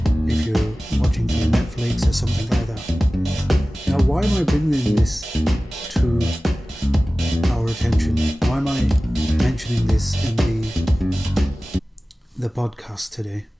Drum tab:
HH |x-oxx-oxx-oxx-ox|x-oxx-oxx-oxx-ox|x-oxx-oxx-oxx-ox|x-oxx-oxx-oxx-ox|
SD |----o-------o---|----o-------o---|----o-------o---|----o-------o---|
BD |o---o---o---o---|o---o---o---o---|o---o---o---o---|o---o---o---o---|

HH |x-oxx-oxx-oxx-ox|x-oxx-oxx-oxx-ox|
SD |----o-------o---|----o-------o---|
BD |o---o---o---o---|o---o---o---o---|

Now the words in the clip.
if you're watching through Netflix or something like that. Now, why am I bringing this to our attention? Why am I mentioning this in the the podcast today?